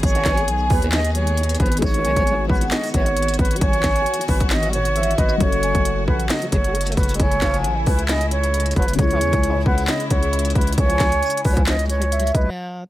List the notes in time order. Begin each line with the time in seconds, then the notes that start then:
Already playing: D#3 G#3 B3 D#4 G#4 B4
0.03 G#1 C#5 G#5, kick, closed hi-hat
0.15 closed hi-hat
0.25 G#1, kick, snare, clap, closed hi-hat
0.37 closed hi-hat
0.48 B1, closed hi-hat
0.70 D#2 B4, kick, open hi-hat
0.82 closed hi-hat
0.92 D#5, snare, clap, closed hi-hat
1.04 closed hi-hat
1.15 C#5, closed hi-hat
1.27 closed hi-hat
1.37 closed hi-hat
1.43 closed hi-hat
1.49 closed hi-hat
1.55 closed hi-hat
1.60 G#1 B4, kick, closed hi-hat
1.66 closed hi-hat
1.72 closed hi-hat
1.77 G#3, closed hi-hat
1.82 G#1 D#4 F#4 C#5, kick, closed hi-hat
1.94 closed hi-hat
2.04 B1 G#5, closed hi-hat
2.16 G#1, kick, closed hi-hat
2.27 closed hi-hat
2.49 G#1 B4 F#5, kick
2.61 closed hi-hat
2.71 D#5, snare, clap, closed hi-hat
2.84 closed hi-hat
2.94 G#1 C#5, kick, closed hi-hat
3.06 closed hi-hat
3.17 closed hi-hat
3.22 closed hi-hat
3.28 closed hi-hat
3.34 closed hi-hat
3.39 G#1 B4, kick, closed hi-hat
3.45 closed hi-hat
3.51 closed hi-hat
3.56 closed hi-hat
3.61 G#1 C#5 G#5, kick, closed hi-hat
3.73 closed hi-hat
3.83 G#1, kick, snare, clap, closed hi-hat
3.96 closed hi-hat
4.06 closed hi-hat
4.14 closed hi-hat
4.21 closed hi-hat
4.28 G#1 B4, kick, open hi-hat
4.40 kick, closed hi-hat
4.50 D#5, snare, clap, closed hi-hat
4.63 closed hi-hat
4.73 C#5, closed hi-hat
4.85 closed hi-hat
4.96 E5, closed hi-hat
5.03 closed hi-hat
5.11 closed hi-hat
5.18 G#1 B4 D#5, kick, closed hi-hat
5.38 F#1 C#3 F#3 A3 C#4 C#5, kick, closed hi-hat
5.45 A4
5.52 closed hi-hat
5.63 G#5, closed hi-hat
5.75 F#1, kick, closed hi-hat
5.85 closed hi-hat
6.08 A1 B4 F#5, kick
6.20 closed hi-hat
6.29 D#5, snare, clap, closed hi-hat
6.42 closed hi-hat
6.52 F#1 C#5, kick, closed hi-hat
6.64 closed hi-hat
6.75 closed hi-hat
6.81 closed hi-hat
6.87 closed hi-hat
6.92 closed hi-hat
6.97 F#1 B4, kick, closed hi-hat
7.03 closed hi-hat
7.09 closed hi-hat
7.14 closed hi-hat
7.20 F#1 E4 C#5 G#5, kick, closed hi-hat
7.31 closed hi-hat
7.41 F#1, kick, snare, clap, closed hi-hat
7.54 closed hi-hat
7.64 A1, closed hi-hat
7.86 C#2 B4, kick, open hi-hat
7.99 closed hi-hat
8.08 D#5, snare, clap, closed hi-hat
8.21 closed hi-hat
8.31 C#5, closed hi-hat
8.44 closed hi-hat
8.54 closed hi-hat
8.60 closed hi-hat
8.66 closed hi-hat
8.71 closed hi-hat
8.76 F#1 B4, kick, closed hi-hat
8.82 closed hi-hat
8.88 closed hi-hat
8.93 C#3, closed hi-hat
8.98 C#2 G#3 E4 C#5, kick, closed hi-hat
9.11 closed hi-hat
9.21 E2 G#5, closed hi-hat
9.33 C#2, kick, closed hi-hat
9.43 closed hi-hat
9.66 C#2 B4 F#5, kick
9.78 closed hi-hat
9.88 D#5, snare, clap, closed hi-hat
10.00 closed hi-hat
10.10 C#2 C#5, kick, closed hi-hat
10.23 closed hi-hat
10.33 closed hi-hat
10.39 closed hi-hat
10.45 closed hi-hat
10.50 closed hi-hat
10.55 C#2 B4, kick, closed hi-hat
10.61 closed hi-hat
10.67 closed hi-hat
10.73 closed hi-hat
10.78 C#2 C#5 G#5, kick, closed hi-hat
10.90 closed hi-hat
10.99 C#2, kick, snare, clap, closed hi-hat
11.12 closed hi-hat
11.23 closed hi-hat
11.30 closed hi-hat
11.37 closed hi-hat
11.45 C#2 B4, kick, open hi-hat
11.57 kick, closed hi-hat
11.67 D#5, snare, clap, closed hi-hat
11.79 closed hi-hat
11.89 C#5, closed hi-hat
12.02 closed hi-hat
12.12 E5, closed hi-hat
12.20 closed hi-hat
12.27 closed hi-hat
12.35 C#2 B4 D#5, kick, closed hi-hat